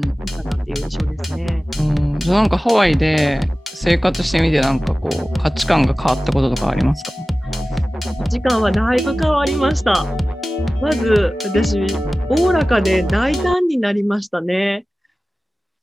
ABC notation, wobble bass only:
X:1
M:4/4
L:1/16
Q:"Swing 16ths" 1/4=124
K:Em
V:1 name="Wobble bass" clef=bass
E,,,3 G,,,2 E,,,2 E,,,2 E,,2 D,,3 E,,,2- | E,,,2 G,,,3 z2 E,,,2 E,,2 E,,,2 z2 E,,, | E,,,3 G,,,2 E,,,2 E,,,2 E,,2 D,,3 E,,,2- | E,,,2 G,,,3 E,,,2 E,,, E,,, z4 E,,,2 E,,, |
D,,3 F,,,2 D,,2 D,,2 D,,2 B,,,3 D,,2- | D,,2 F,,,3 z2 D,,2 D,,2 D,,2 z2 D,, | D,,3 F,,,2 D,,2 D,,2 D,,2 B,,,3 D,,2 |]